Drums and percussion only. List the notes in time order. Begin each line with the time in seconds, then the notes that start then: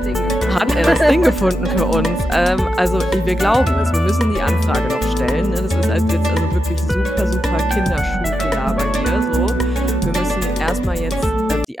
0.03 shaker
0.15 shaker
0.30 closed hi-hat, shaker
0.41 closed hi-hat, shaker
0.57 shaker
0.70 shaker
0.84 closed hi-hat, shaker
0.96 cross-stick, closed hi-hat, shaker
1.12 shaker
1.24 shaker
1.38 closed hi-hat, shaker
1.51 closed hi-hat, shaker
1.78 shaker
1.93 closed hi-hat, shaker
2.05 cross-stick, closed hi-hat, shaker
2.19 kick, shaker
2.32 shaker
2.46 closed hi-hat, shaker
2.58 kick, closed hi-hat, shaker
2.74 shaker
2.86 shaker
3.00 closed hi-hat, shaker
3.12 cross-stick, closed hi-hat, shaker
3.29 shaker
3.40 shaker
3.54 kick, closed hi-hat, shaker
3.66 kick, closed hi-hat, shaker
3.95 shaker
4.09 closed hi-hat, shaker
4.21 cross-stick, closed hi-hat, shaker
4.37 shaker
4.48 shaker
4.62 closed hi-hat, shaker
4.75 closed hi-hat, shaker
4.90 shaker
5.02 shaker
5.17 closed hi-hat, shaker
5.28 cross-stick, closed hi-hat, shaker
5.44 shaker
5.56 shaker
5.70 closed hi-hat, shaker
5.83 closed hi-hat, shaker
5.99 shaker
6.10 shaker
6.25 closed hi-hat, shaker
6.37 cross-stick, closed hi-hat, shaker
6.51 kick, shaker
6.64 shaker
6.78 closed hi-hat, shaker
6.90 kick, closed hi-hat, shaker
7.05 high conga, shaker
7.18 shaker
7.32 closed hi-hat, high bongo, shaker
7.44 cross-stick, closed hi-hat, shaker
7.60 shaker
7.72 shaker
7.86 kick, closed hi-hat, high conga, low conga, shaker
7.98 kick, closed hi-hat, shaker
8.14 high conga
8.26 high bongo, shaker
8.40 closed hi-hat, shaker
8.52 cross-stick, closed hi-hat, shaker
8.67 high conga, shaker
8.80 shaker
8.94 closed hi-hat, high bongo, shaker
9.06 closed hi-hat, shaker
9.22 shaker
9.34 shaker
9.48 closed hi-hat, high bongo, shaker
9.60 cross-stick, closed hi-hat, shaker
9.76 shaker
9.88 shaker
10.02 closed hi-hat, high conga, low conga, shaker
10.14 closed hi-hat, shaker
10.30 high bongo
10.42 shaker
10.56 closed hi-hat, high bongo, shaker
10.68 cross-stick, closed hi-hat, shaker
10.84 kick, shaker
10.96 shaker
11.11 closed hi-hat, high bongo, shaker
11.23 kick, closed hi-hat, shaker
11.38 high conga, shaker
11.50 shaker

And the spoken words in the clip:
Ding gefunden. Hat er das Ding gefunden für uns. Ähm, also ich, wir glauben es. Wir müssen die Anfrage noch stellen. Ne? Das ist halt jetzt also wirklich super, super Kinderschuhgelaber hier. So, mhm. wir müssen erstmal jetzt äh, die